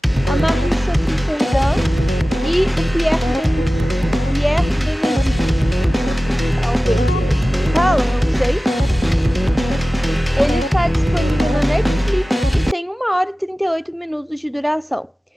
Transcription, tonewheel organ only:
0.27 F#3
0.39 E3
0.49 B3
0.62 C#4
0.95 E3
1.40 B3
1.53 C#4
1.75 E3
2.08 F#3
2.21 E3
2.30 B3
2.43 C#4
2.76 E3
3.22 B3
3.34 C#4
3.57 E3
3.90 F#3
4.02 E3
4.13 B3
4.25 C#4
4.58 E3
5.04 B3
5.16 C#4
5.39 E3
5.72 F#3
5.84 E3
5.94 B3
6.07 C#4
6.39 E3
6.85 F#3
6.98 B3
7.08 F#4
7.21 F#3
7.53 F#3
7.66 E3
7.76 B3
7.88 C#4
8.22 E3
8.67 B3
8.79 C#4
9.02 E3
9.35 F#3
9.48 E3
9.58 B3
9.70 C#4
10.03 E3
10.49 B3
10.62 C#4
10.84 E3
11.17 F#3
11.30 E3
11.40 B3
11.53 C#4
11.85 E3
12.31 B3
12.43 C#4
12.66 E3

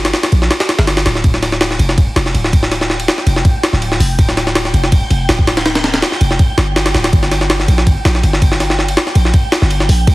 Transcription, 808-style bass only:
Already playing: G1
0.32 A#1
0.79 G1
1.06 D1
1.24 D1
1.79 F1
1.98 D1
2.16 F1
2.34 D1
3.26 F1
3.73 D1
4.00 F1
4.19 D1
4.74 F1
4.92 D1
5.10 F1
5.29 D1
6.21 F1
6.58 G1
6.94 D1
7.13 G1
7.68 A#1
7.87 G1
8.05 A#1
8.23 G1
9.15 A#1
9.62 G1
9.89 A#1
10.07 C2

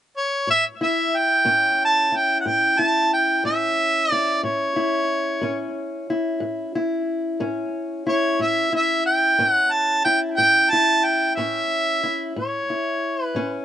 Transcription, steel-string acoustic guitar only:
0.47 A2
0.81 E4
1.45 A2 C#4
2.12 E4
2.46 A2
2.79 E4
3.44 A2 C#4
4.12 E4
4.43 A2
4.76 E4
5.41 A2 C#4
6.10 E4
6.40 A2
6.75 E4
7.40 A2 C#4
8.07 E4
8.39 A2
8.73 E4
9.39 A2 C#4
10.05 E4
10.38 A2
10.73 E4
11.37 A2 C#4
12.03 E4
12.36 A2
12.70 E4
13.35 A2 C#4

